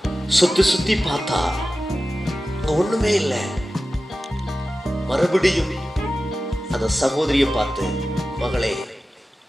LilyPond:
<<
  \new Staff \with { instrumentName = "String section" } { \time 4/4 \key c \minor \tempo 4 = 81 <bes'' c'''>1~ | <bes'' c'''>1~ | <bes'' c'''>1 | }
  \new Staff \with { instrumentName = "Clean electric guitar" } { \time 4/4 \key c \minor r8 f'16 ees'16 c'16 f'16 ees'16 c'16 f'16 ees'16 c'8 g4~ | g2 r2 | bes'2 c''8 bes'16 bes'8 g'8. | }
  \new Staff \with { instrumentName = "Clean electric guitar" } { \time 4/4 \key c \minor <bes ees' g'>16 r16 <bes ees' g'>16 r8. <bes ees' g'>16 r16 <bes ees' g'>16 r8. <bes ees' g'>16 r8 <ees' g'>16 | r8 <bes ees' g'>16 r8. <bes ees' g'>16 r16 <bes ees' g'>16 r8. <bes ees' g'>16 r8 <ees' g'>16 | r8 <bes ees' g'>16 r8. <bes ees' g'>16 r16 <bes ees' g'>16 r8. <bes ees' g'>16 r8 <ees' g'>16 | }
  \new Staff \with { instrumentName = "Reed electric piano" } { \time 4/4 \key c \minor << { r1 | r4. g''16 bes''16 g''16 f''16 ees''8 ees''16 d''16 c''8 | r1 | } \\ { <g bes d' ees'>4~ <g bes d' ees'>16 r4 r16 <g bes d' f'>4 r8 | <g bes d' f'>4~ <g bes d' f'>16 r4 r16 <g bes ees' d''>4 r8 | <g bes d' ees'>4~ <g bes d' ees'>16 r4 r16 <g bes d' ees'>4 r8 | } >> }
  \new Staff \with { instrumentName = "Fingered electric bass" } { \clef bass \time 4/4 \key c \minor c,8 r8 c,8 r16 bes,,8. c,8. c,8 r16 | g,4 c8 r16 c,8. c,8 r16 c,8. | c,8 r8 c,8 r16 bes,,8. c,8. c,8 r16 | }
  \new DrumStaff \with { instrumentName = "Drums" } \drummode { \time 4/4 <cymc bd>16 hh16 hh16 <hh bd>16 <hh sn>16 bd16 hh16 hh16 hh16 hh16 hh16 hh16 <hh sn>16 hh16 <hho bd>8 | <hh bd>8 hh16 bd16 <hh sn>16 <hh bd>16 hh16 hh16 hh8 hh8 <hh sn>16 hh16 <hho bd>8 | <hh bd>16 hh16 hh16 <hh bd>16 <hh sn>16 bd16 hh16 hh16 hh16 hh16 hh16 <hh sn>16 <hh sn>16 hh16 <hho bd>8 | }
>>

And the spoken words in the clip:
சுத்தி சுத்தி பார்த்தா அங்க ஒண்ணுமே இல்லை. மறுபடியும் அந்த சகோதரியை பார்த்து மகளே